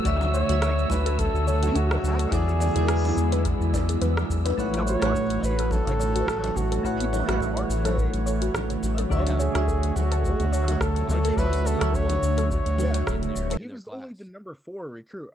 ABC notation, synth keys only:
X:1
M:4/4
L:1/16
Q:"Swing 16ths" 1/4=106
K:A
V:1 name="Synth keys"
[D,DFce]3 [D,DFce]12- [D,DFce] | [E,EFGd]3 [E,EFGd]12- [E,EFGd] | [A,EBcf]3 [A,EBcf]12- [A,EBcf] | [A,EBcf]3 [A,EBcf]12- [A,EBcf] |
[D,DFce]3 [D,DFce]12- [D,DFce] | [D,DFce]3 [D,DFce]12- [D,DFce] |]